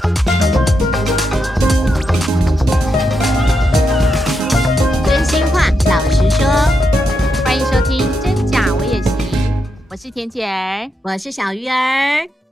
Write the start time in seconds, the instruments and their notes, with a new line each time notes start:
0.27 steel pan F5, snare
0.40 steel pan D#5, high tom
0.53 steel pan C5, mid tom
0.67 floor tom
0.80 upright bass G#1, steel pan A#4, kick, closed hi-hat
1.06 nylon-string guitar C4 D#4 G#4, steel pan A#4, cross-stick, closed hi-hat
1.20 closed hi-hat
1.33 kick, closed hi-hat
1.60 upright bass D#2, nylon-string guitar C4 D#4 G#4, steel pan C5, closed hi-hat, high conga, low conga
1.74 closed hi-hat
1.87 upright bass D#2, kick, closed hi-hat
2.13 nylon-string guitar C4 D#4 G#4, cross-stick, closed hi-hat, high conga
2.27 nylon-string guitar C4 D#4 G#4, closed hi-hat
2.41 kick, closed hi-hat
2.67 nylon-string guitar C4 D#4 G#4, steel pan C5, closed hi-hat, low conga
2.81 closed hi-hat, high conga
2.94 upright bass G#1, steel pan D#5, kick, closed hi-hat
3.08 high conga
3.20 nylon-string guitar C4 D#4 G#4, steel pan F5, cross-stick, closed hi-hat
3.28 steel pan F5
3.34 steel pan F5, closed hi-hat
3.43 steel pan F5
3.47 steel pan F5, kick, closed hi-hat
3.57 steel pan F5
3.73 upright bass D#2, nylon-string guitar C4 D#4 A#4, steel pan D#5, closed hi-hat, high conga, low conga
3.81 steel pan D#5
3.87 steel pan D#5, closed hi-hat
3.96 steel pan D#5
4.00 upright bass D#2, steel pan D#5, kick, closed hi-hat
4.10 steel pan D#5
4.26 nylon-string guitar C4 D#4 G#4, cross-stick, closed hi-hat, high conga
4.39 nylon-string guitar C4 D#4 G#4, closed hi-hat
4.53 steel pan F5, kick, closed hi-hat
4.67 steel pan D#5
4.80 nylon-string guitar C4 D#4 G#4, steel pan C5, closed hi-hat, low conga
4.93 closed hi-hat, high conga
5.06 upright bass C#2, steel pan C#5, kick, closed hi-hat
5.20 high conga
5.32 nylon-string guitar C#4 D#4 G#4, steel pan D#5, cross-stick, closed hi-hat
5.46 closed hi-hat
5.59 kick, closed hi-hat
5.86 upright bass G#1, nylon-string guitar C#4 D#4 G#4, steel pan D#5, closed hi-hat, high conga, low conga
5.94 steel pan D#5
5.99 steel pan D#5, closed hi-hat
6.09 upright bass G#1, steel pan D#5, kick, closed hi-hat
6.17 steel pan D#5
6.25 steel pan D#5
6.32 steel pan D#5
6.39 nylon-string guitar C#4 D#4 G#4, steel pan D#5, cross-stick, closed hi-hat, high conga
6.47 steel pan D#5
6.53 nylon-string guitar C#4 D#4 G#4, steel pan D#5, closed hi-hat
6.66 steel pan F5, kick, closed hi-hat
6.80 steel pan D#5
6.93 nylon-string guitar C#4 D#4 G#4, steel pan C#5, closed hi-hat, low conga
7.00 steel pan C#5
7.06 steel pan C#5, closed hi-hat, high conga
7.16 upright bass C#2, steel pan C#5, kick, closed hi-hat
7.23 steel pan C#5
7.31 steel pan C#5, high conga
7.39 steel pan C#5
7.46 nylon-string guitar C#4 D#4 G#4, steel pan C#5, cross-stick, closed hi-hat, low conga
7.59 steel pan C5, closed hi-hat
7.73 steel pan A#4, kick, closed hi-hat, low conga
7.99 upright bass G#1, nylon-string guitar C#4 D#4 G#4, steel pan G#4, cross-stick, closed hi-hat, low conga
8.08 steel pan G#4
8.13 steel pan G#4, closed hi-hat
8.23 upright bass G#1, steel pan G#4, kick, closed hi-hat
8.30 steel pan G#4
8.38 steel pan G#4
8.44 steel pan G#4
8.51 nylon-string guitar C#4 D#4 G#4, steel pan G#4, cross-stick, closed hi-hat
8.57 steel pan G#4
8.65 nylon-string guitar C#4 D#4 G#4, steel pan G#4, closed hi-hat
8.73 steel pan G#4
8.79 steel pan G#4, kick, closed hi-hat
8.87 steel pan G#4
8.93 high conga
9.05 nylon-string guitar C#4 D#4 G#4, closed hi-hat, low conga
9.19 cross-stick, closed hi-hat, high conga
9.32 upright bass G#1, nylon-string guitar C4 D#4 G#4, kick, crash, high conga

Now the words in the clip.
实说。欢迎收听《真假我也行》，我是田姐儿，我是小鱼儿。